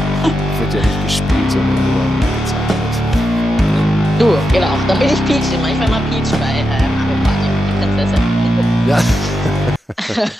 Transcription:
0.00 1.25 G1 loud
0.00 1.29 G2 medium
0.00 1.29 D3 medium
0.00 1.29 G3 loud
0.39 crash medium
0.84 kick loud
0.84 crash medium
1.29 2.17 C1 loud
1.29 2.20 C2 medium
1.29 2.20 G2 medium
1.29 2.20 C3 medium
1.29 kick loud
1.29 crash medium
1.76 crash medium
2.21 3.09 D1 medium
2.21 3.12 D2 medium
2.21 3.12 A2 medium
2.21 3.12 D3 loud
2.21 kick medium
2.21 crash medium
2.68 snare loud
2.68 crash medium
3.13 3.55 A#1 medium
3.13 3.58 A#2 medium
3.13 3.58 F3 loud
3.13 3.58 A#3 loud
3.13 kick loud
3.13 crash medium
3.59 4.47 G#1 medium
3.59 4.49 G#2 medium
3.59 4.50 D#3 loud
3.59 4.50 G#3 loud
3.59 kick loud
3.59 crash medium
4.05 crash medium
4.49 5.84 C1 medium
4.49 5.87 C2 medium
4.49 5.87 G2 loud
4.49 5.87 C3 loud
4.49 kick loud
4.49 crash medium
4.74 snare soft
4.95 crash medium
5.41 crash medium
5.87 6.75 D1 medium
5.87 6.79 D2 loud
5.87 6.79 A2 loud
5.87 6.79 D3 loud
5.87 kick loud
5.87 crash medium
6.32 snare loud
6.32 crash medium
6.79 7.22 C1 loud
6.79 7.25 C2 medium
6.79 7.24 G2 loud
6.79 7.25 C3 loud
6.79 kick loud
6.79 crash medium
7.25 8.13 G1 loud
7.25 8.16 G2 medium
7.25 8.16 D3 medium
7.25 8.16 G3 loud
7.25 kick loud
7.25 crash medium
7.71 crash medium
8.16 9.05 A#1 medium
8.16 9.08 A#2 loud
8.16 9.08 F3 loud
8.16 9.08 A#3 loud
8.16 kick loud
8.16 crash medium
8.63 crash medium
9.09 9.76 G1 medium
9.09 9.76 G2 medium
9.09 9.76 D3 loud
9.09 9.76 G3 loud
9.09 kick loud
9.09 crash medium
9.55 crash medium

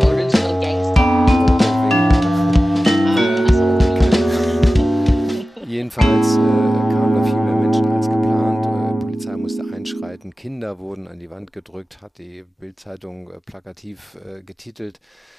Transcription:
0.00 0.30 C3 medium
0.00 kick medium
0.00 ride medium
0.32 0.93 F#2 medium
0.32 snare loud
0.32 hi-hat pedal soft
0.32 ride medium
0.64 ride medium
0.96 1.56 F2 loud
0.96 1.29 B3 medium
0.96 1.25 D4 medium
0.96 kick loud
0.96 ride medium
1.28 1.87 C4 medium
1.28 1.87 E4 soft
1.28 kick medium
1.28 snare soft
1.28 ride soft
1.48 kick medium
1.48 ride soft
1.59 2.19 A2 medium
1.59 snare medium
1.59 hi-hat pedal soft
1.59 ride medium
1.91 2.82 F3 medium
1.91 2.88 D4 medium
1.91 ride medium
2.11 kick medium
2.11 snare soft
2.22 2.82 G2 medium
2.22 ride medium
2.53 kick medium
2.53 ride medium
2.75 snare soft
2.85 3.21 G2 medium
2.85 3.15 G3 medium
2.85 3.18 E4 medium
2.85 snare medium
2.85 hi-hat pedal soft
2.85 ride medium
3.16 5.34 A#3 medium
3.16 5.34 F#4 medium
3.16 ride medium
3.37 ride soft
3.48 4.13 F#2 medium
3.48 kick loud
3.48 ride medium
3.80 kick medium
3.80 snare soft
3.80 ride soft
4.00 kick medium
4.00 snare soft
4.11 4.71 E2 medium
4.11 snare loud
4.11 hi-hat pedal soft
4.11 ride medium
4.43 ride medium
4.63 kick medium
4.63 snare soft
4.75 5.35 G2 medium
4.75 kick medium
4.75 ride medium
5.06 kick medium
5.06 ride medium
5.28 snare soft
5.99 9.30 A2 medium
5.99 9.99 A3 medium
5.99 9.99 B3 medium
5.99 10.00 C#4 medium
5.99 10.00 E4 medium
5.99 kick medium
5.99 ride medium
6.03 10.01 G#4 medium

